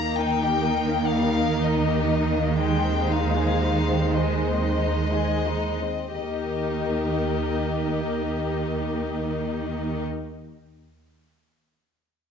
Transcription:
0.00 5.81 D#2 soft
0.00 5.81 D#3 soft
0.00 0.19 A#3 soft
0.00 2.56 A#3 soft
0.00 5.82 D#4 soft
0.00 2.56 A#4 soft
0.00 0.15 A#5 soft
0.17 0.42 D#4 soft
0.17 1.14 G5 medium
0.42 0.66 G4 soft
0.65 0.90 D#4 soft
0.89 1.14 A#3 soft
1.12 1.38 G3 soft
1.12 1.61 F5 medium
1.39 1.63 A#3 soft
1.62 1.87 D#4 soft
1.62 2.59 D#5 medium
1.88 2.11 G4 soft
2.11 2.35 D#4 soft
2.35 2.59 A#3 soft
2.58 2.82 G#3 soft
2.58 5.82 G#3 soft
2.58 5.85 C5 soft
2.58 3.07 G5 medium
2.85 3.10 C4 soft
3.09 3.35 D#4 soft
3.09 4.18 F5 soft
3.36 3.62 G#4 soft
3.63 3.90 D#4 soft
3.89 4.18 C4 soft
4.16 4.48 G#3 soft
4.16 6.13 D#5 soft
4.47 4.79 C4 soft
4.80 5.13 D#4 soft
5.12 5.48 G#4 soft
5.48 5.83 D#4 soft
5.83 6.16 C4 soft
6.14 10.03 D#2 soft
6.14 10.02 D#3 soft
6.14 10.03 A#3 soft
6.14 10.03 D#4 soft
6.14 10.03 G4 soft
6.14 10.03 A#4 soft
6.14 10.01 D#5 soft

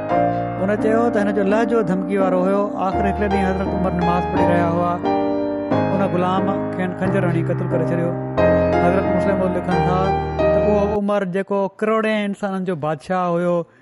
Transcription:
0.00 0.12 G#1 medium
0.00 0.12 G#2 medium
0.00 0.12 G#3 soft
0.00 0.12 C4 soft
0.00 0.12 D#4 medium
0.00 0.13 G#4 medium
0.00 0.11 C5 medium
0.00 0.13 D#5 medium
0.00 0.12 G#5 loud
0.09 2.89 A#1 medium
0.09 2.89 A#2 medium
0.09 1.46 F4 medium
0.09 1.46 C5 medium
0.09 1.45 D5 soft
0.09 1.45 F5 medium
0.78 1.47 A#3 soft
0.78 1.47 C4 soft
0.78 1.47 D4 medium
1.49 2.18 A#3 soft
1.49 2.18 C4 soft
1.49 2.19 D4 soft
2.20 2.91 A#3 soft
2.20 2.91 C4 soft
2.20 2.91 D4 soft
2.92 4.32 D#1 medium
2.92 4.31 D#2 medium
2.92 3.27 F4 soft
2.92 3.27 A#4 soft
2.92 3.30 F5 medium
3.31 3.98 G4 medium
3.31 3.98 A#4 medium
3.31 4.04 G5 medium
3.66 4.34 F3 soft
3.66 4.34 A#3 soft
3.66 4.34 D#4 medium
4.01 4.34 G#4 medium
4.01 4.37 G#5 medium
4.35 5.67 G1 medium
4.35 5.67 G2 medium
4.35 5.01 A#4 medium
4.35 5.01 D5 medium
4.35 5.01 G5 medium
4.35 5.07 A#5 medium
5.03 5.69 G3 soft
5.03 5.69 A#3 soft
5.03 5.70 D4 medium
5.03 5.68 G4 medium
5.03 5.68 A#4 medium
5.03 5.74 G5 medium
5.71 7.01 G#1 medium
5.71 7.01 G#2 medium
5.71 7.02 G#4 medium
5.71 7.01 C5 medium
5.71 7.01 D#5 medium
5.71 7.02 G#5 medium
6.37 7.03 G#3 medium
6.37 7.03 C4 soft
6.37 7.03 D#4 medium
7.05 8.34 C2 medium
7.05 8.34 C3 medium
7.70 8.36 G3 soft
7.70 8.36 C4 soft
7.70 8.36 D#4 medium
8.37 9.68 F1 medium
8.37 9.68 F2 medium
8.37 8.70 D#4 medium
8.37 8.69 G#4 medium
8.37 8.69 C5 medium
8.37 8.73 D#5 medium
8.73 9.69 F4 medium
8.73 9.69 G#4 medium
8.73 9.76 F5 loud
9.04 9.70 F3 medium
9.04 9.70 G#3 soft
9.04 9.70 D#4 medium
9.71 10.96 D#1 medium
9.71 10.96 D#2 medium
9.71 10.03 G4 medium
9.71 10.04 A#4 medium
9.71 10.03 G5 loud
10.04 10.37 G4 medium
10.04 10.40 G5 medium
10.39 10.96 F3 soft
10.39 10.96 G3 soft
10.39 10.96 D#4 medium
10.39 10.96 G4 medium
10.39 10.96 D#5 medium

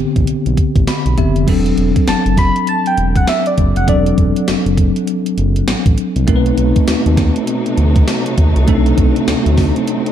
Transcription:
0.00 1.13 D3 medium
0.00 1.14 B3 medium
0.00 1.14 C4 medium
0.00 1.14 G4 medium
0.16 0.26 A1 medium
0.16 kick medium
0.16 closed hi-hat medium
0.27 0.35 B1 soft
0.27 closed hi-hat medium
0.46 0.56 B1 medium
0.46 closed hi-hat medium
0.57 kick medium
0.57 closed hi-hat medium
0.76 0.85 A1 medium
0.76 kick loud
0.76 closed hi-hat soft
0.87 1.16 B5 medium
0.87 snare loud
0.87 closed hi-hat medium
1.06 1.15 B1 medium
1.06 closed hi-hat medium
1.17 1.33 F#1 medium
1.17 1.47 D3 medium
1.17 1.48 B3 soft
1.17 1.46 C4 soft
1.17 1.48 G4 medium
1.17 1.46 E5 medium
1.17 kick medium
1.17 closed hi-hat medium
1.36 1.45 F1 medium
1.36 closed hi-hat medium
1.47 1.72 E1 medium
1.47 3.83 F#3 medium
1.47 3.84 C4 medium
1.47 3.84 D4 medium
1.47 3.84 A4 medium
1.47 kick loud
1.47 closed hi-hat medium
1.47 crash medium
1.66 closed hi-hat medium
1.77 1.93 E1 loud
1.77 closed hi-hat medium
1.96 kick medium
1.96 closed hi-hat medium
2.07 2.15 F#1 soft
2.07 2.40 A5 loud
2.07 snare loud
2.07 closed hi-hat medium
2.26 2.51 F#1 medium
2.26 closed hi-hat medium
2.37 2.70 B5 loud
2.37 kick loud
2.37 snare medium
2.37 closed hi-hat medium
2.56 closed hi-hat medium
2.67 2.87 A5 loud
2.67 closed hi-hat medium
2.86 3.18 G5 medium
2.86 closed hi-hat medium
2.97 3.22 E1 medium
2.97 closed hi-hat medium
3.16 3.30 F#5 medium
3.16 kick loud
3.16 closed hi-hat medium
3.28 3.49 E5 medium
3.28 snare loud
3.28 closed hi-hat medium
3.46 3.76 D5 medium
3.46 closed hi-hat medium
3.58 3.73 F#1 medium
3.58 kick medium
3.58 closed hi-hat medium
3.76 3.86 F1 medium
3.76 3.90 F#5 medium
3.76 closed hi-hat medium
3.87 4.12 E1 loud
3.87 6.23 F#3 medium
3.87 6.24 C4 medium
3.87 6.24 D4 medium
3.87 6.24 A4 medium
3.87 4.48 D5 medium
3.87 kick loud
3.87 closed hi-hat medium
4.06 closed hi-hat medium
4.18 4.33 E1 loud
4.18 kick medium
4.18 closed hi-hat medium
4.36 closed hi-hat medium
4.48 4.55 F#1 soft
4.48 snare loud
4.48 closed hi-hat medium
4.66 4.91 F#1 loud
4.66 closed hi-hat medium
4.77 kick loud
4.77 closed hi-hat medium
4.96 closed hi-hat medium
5.07 closed hi-hat medium
5.26 closed hi-hat medium
5.38 5.62 F#1 loud
5.38 closed hi-hat medium
5.56 closed hi-hat soft
5.68 5.75 A1 medium
5.68 snare loud
5.68 closed hi-hat medium
5.86 5.96 A1 medium
5.86 kick loud
5.86 closed hi-hat medium
5.98 closed hi-hat medium
6.16 6.26 C2 medium
6.16 closed hi-hat medium
6.27 6.52 B1 loud
6.27 8.65 B2 medium
6.27 10.12 C3 medium
6.27 10.12 F#3 medium
6.27 8.63 A3 medium
6.27 10.12 A3 medium
6.27 8.64 C4 medium
6.27 10.12 D#4 medium
6.27 8.64 D#4 medium
6.27 6.36 A#4 medium
6.27 kick loud
6.27 closed hi-hat medium
6.36 8.68 B4 medium
6.46 closed hi-hat medium
6.58 6.73 B1 medium
6.58 closed hi-hat medium
6.76 kick medium
6.76 closed hi-hat medium
6.88 6.95 D#2 medium
6.88 snare loud
6.88 closed hi-hat medium
7.06 7.31 D#2 medium
7.06 closed hi-hat medium
7.17 kick loud
7.17 snare medium
7.17 closed hi-hat medium
7.36 closed hi-hat medium
7.47 closed hi-hat medium
7.66 closed hi-hat medium
7.78 8.02 D2 medium
7.78 closed hi-hat medium
7.96 kick loud
7.96 closed hi-hat soft
8.08 snare loud
8.08 closed hi-hat medium
8.26 closed hi-hat medium
8.38 8.53 D#2 medium
8.38 kick medium
8.38 closed hi-hat medium
8.56 8.66 C2 loud
8.56 closed hi-hat medium
8.67 8.92 B1 loud
8.67 10.12 A3 medium
8.67 10.12 C4 medium
8.67 8.76 D4 medium
8.67 10.12 A4 medium
8.67 kick loud
8.67 closed hi-hat medium
8.75 10.12 D#4 medium
8.86 closed hi-hat medium
8.98 9.13 B1 loud
8.98 kick medium
8.98 closed hi-hat medium
9.16 closed hi-hat medium
9.28 9.35 D2 soft
9.28 snare loud
9.28 closed hi-hat medium
9.46 9.71 D2 medium
9.46 closed hi-hat medium
9.57 kick loud
9.57 snare medium
9.57 open hi-hat medium
9.76 closed hi-hat medium
9.87 closed hi-hat medium
10.06 closed hi-hat medium

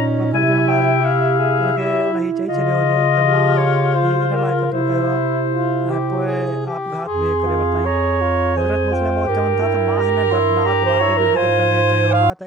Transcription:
0.00 0.35 A#2 soft
0.00 0.32 C#4 soft
0.00 0.35 D#4 soft
0.33 2.21 C3 medium
0.33 1.73 E4 medium
0.33 1.02 E4 medium
0.33 0.70 G#5 medium
0.69 1.07 G5 medium
1.01 1.40 G4 medium
1.05 1.78 F5 medium
1.39 1.78 G#4 soft
1.76 2.23 E4 soft
1.76 2.14 G4 soft
1.76 2.13 E5 medium
2.13 2.47 E4 soft
2.48 4.69 C#3 medium
2.48 2.94 F4 medium
2.48 4.69 F4 medium
2.48 3.59 D#5 medium
3.19 3.97 G4 soft
3.57 3.95 C#5 medium
3.94 4.72 F4 soft
3.94 4.35 C5 medium
4.34 4.74 A#4 soft
4.72 6.68 C3 soft
4.72 5.42 E4 soft
4.72 6.64 E4 soft
4.72 6.68 C5 soft
5.50 5.92 F4 soft
5.90 6.26 G4 soft
6.27 6.66 G#4 soft
6.66 7.04 G4 soft
7.05 9.24 F2 soft
7.05 7.48 G#4 soft
7.05 7.87 G#4 medium
7.05 7.88 C6 soft
7.46 7.86 F4 soft
7.85 8.23 G#4 soft
7.85 8.59 C#5 medium
7.85 8.56 A#5 soft
8.21 8.55 F4 soft
8.56 8.93 G#4 soft
8.56 9.31 C5 soft
8.56 8.95 G#5 soft
8.91 9.25 F4 soft
8.91 9.99 G5 soft
9.26 11.32 G2 soft
9.26 9.64 G4 soft
9.26 10.83 A#4 medium
9.62 10.00 E4 soft
9.97 10.34 G4 soft
9.97 10.33 A#5 soft
10.31 10.64 E4 soft
10.31 10.67 C6 medium
10.65 11.03 G4 soft
10.65 11.38 A#5 medium
10.85 11.02 C5 medium
11.01 11.36 E4 soft
11.01 11.19 C#5 medium
11.17 11.38 A#4 medium
11.36 12.30 G#2 medium
11.36 11.96 F4 soft
11.36 12.15 C5 medium
11.36 12.13 G#5 medium
12.11 12.30 F4 soft
12.11 12.30 F5 medium

